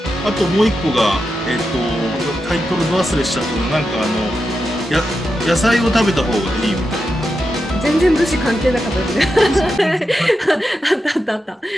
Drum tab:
CC |x-x-x-x-|x-x-x-x-|x-x-x-x-|x-x-----|
RD |--------|--------|--------|--------|
SD |--o---o-|--o---o-|--o---o-|--o-oooo|
BD |o---o--o|---oo--o|o---o--o|---oo---|

CC |x-------|--------|--------|--------|
RD |--x-x-x-|x-x-x-x-|x-x-x-x-|x-x-x-x-|
SD |-o-o-o-o|-o-o-o-o|-o-o-o-o|-o-o-o-o|
BD |o-o-o-o-|o-o-o-o-|o-o-o-o-|o-o-o-o-|